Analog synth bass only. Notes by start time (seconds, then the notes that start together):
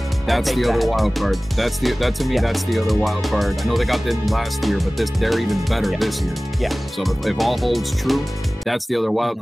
Already playing: C#2
0.47 G#1
1.08 G#1
1.51 F#1
2.37 F#2
3.24 C#2
3.76 C#2
4.63 C#2
5.15 F#2
5.50 F#1
6.01 C#2
6.63 C#2
7.06 C#2
7.92 G#1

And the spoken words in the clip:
That's the other that. wild card. That's the that to me. Yeah. That's the other wild card. I know they got them last year, but this they're even better Yeah. this year. Yes. So if, if all holds true, that's the other wild Mhm.